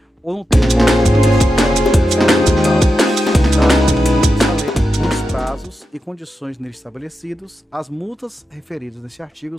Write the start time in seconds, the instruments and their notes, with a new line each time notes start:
0.51 upright bass A#1, tine electric piano A#3 C#4 F4 G#4 C5, analog synth pad C#4 G#4 C6, kick, closed hi-hat, ride
0.62 snare
0.70 closed hi-hat, ride, shaker
0.77 tine electric piano A#3 C#4 F4, snare
0.81 tine electric piano G#4 C5
0.88 snare, closed hi-hat, ride
0.97 snare
1.05 upright bass G#1, kick, closed hi-hat, ride, shaker
1.15 ride
1.23 closed hi-hat, ride
1.40 upright bass F1, kick, closed hi-hat, ride, shaker
1.58 snare, closed hi-hat, ride
1.76 closed hi-hat, ride, shaker
1.85 snare, high bongo
1.92 upright bass F2, tine electric piano G#3 D#4 F4 G4 C5, analog synth pad G#3 G5 D#6, kick, closed hi-hat, ride
2.11 closed hi-hat, ride, shaker
2.18 tine electric piano G#3 D#4 F4, snare
2.22 tine electric piano G4 C5
2.29 snare, closed hi-hat, ride
2.47 upright bass D#2, kick, closed hi-hat, ride, shaker
2.56 snare
2.64 closed hi-hat, ride
2.81 kick, closed hi-hat, ride, shaker
2.99 snare, closed hi-hat, open hi-hat
3.09 snare, ride
3.17 closed hi-hat, ride, shaker
3.27 snare, high bongo
3.33 upright bass C#2, tine electric piano G#3 C#4 D#4 E4 B4, analog synth pad B4, kick, closed hi-hat, ride
3.44 snare
3.52 closed hi-hat, ride, shaker
3.59 tine electric piano G#3 C#4 D#4, snare
3.63 tine electric piano E4 B4
3.70 snare, closed hi-hat, ride
3.80 snare
3.88 upright bass B1, kick, closed hi-hat, ride, shaker
3.97 ride
4.06 closed hi-hat, ride
4.23 upright bass G#1, kick, closed hi-hat, ride, shaker
4.40 snare, closed hi-hat, ride
4.58 analog synth pad A#4 F#5, closed hi-hat, ride, shaker
4.67 snare, high bongo
4.74 upright bass G#1, tine electric piano G#3 B3 D#4 F#4 A#4, kick, closed hi-hat, ride
4.94 closed hi-hat, ride, shaker
5.00 tine electric piano G#3 B3 D#4, snare
5.05 tine electric piano F#4 A#4
5.11 snare, closed hi-hat, ride
5.29 upright bass F#1, kick, closed hi-hat, ride, shaker
5.38 snare, closed hi-hat
5.47 closed hi-hat, ride
5.64 kick, closed hi-hat, ride, shaker
5.81 snare, closed hi-hat, open hi-hat
5.92 snare, ride
5.98 tine electric piano G#3 B3 D#4 F#4 B4, closed hi-hat, ride, shaker
6.09 snare, high bongo